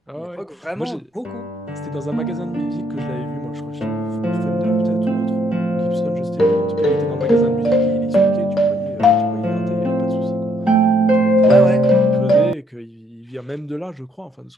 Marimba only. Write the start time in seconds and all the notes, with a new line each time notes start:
6.40 A#4
6.78 A#4
6.84 A4
7.21 C5
7.29 A#4
7.65 D5
7.72 C5
8.14 D5
8.57 D5
9.03 F5
11.44 D#5
11.50 D5
11.84 D5
11.89 C5
12.29 D5